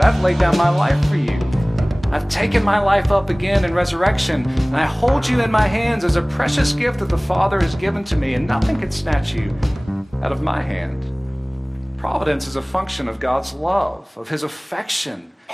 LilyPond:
<<
  \new Staff \with { instrumentName = "Fingered electric bass" } { \clef bass \time 4/4 \key g \major \tempo 4 = 118 d,8. d16 r16 d8 d8. b,,8 a,,8 g,,8 | g,,8. g,8. fis,,8 g,,8. fis,,8 r16 g,,16 r16 | c,8. c8. a,,8 c,8. a,,8 r16 d,16 r16 | d,8. d8. c,8 d,8. c,8 r16 e,16 r16 |
a,,8. a,8. g,,8 a,,8. g,,8 r16 g,16 r16 | c,1~ | c,1 | }
  \new DrumStaff \with { instrumentName = "Drums" } \drummode { \time 4/4 <cymc bd>8 cymc16 bd16 <cymc sn>8 cymc16 bd16 <bd sn>8 tommh16 tommh16 toml8 tomfh16 tomfh16 | <bd tomfh>8. tomfh16 <bd sn>4 <bd tomfh>8 <tomfh toml>8 <bd sn toml>16 tomfh8. | <bd tomfh>8 toml16 tomfh16 <bd sn>4 <bd tomfh>8 <tomfh toml>16 toml16 <bd sn toml>16 tomfh8. | <bd tomfh>8. tomfh16 <bd sn>4 <bd tomfh>8 <tomfh toml>8 <bd sn toml>16 tomfh8. |
<bd tomfh>8 toml16 tomfh16 <bd sn>4 <bd tomfh>8 <tomfh toml>16 toml16 <bd sn toml>16 tomfh8. | r4 r4 r4 r4 | r4 r4 r4 r4 | }
>>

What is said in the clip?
I've laid down my life for you. I've taken my life up again in resurrection, and I hold you in my hands as a precious gift that the Father has given to me, and nothing can snatch you out of my hand. Providence is a function of God's love, of his affection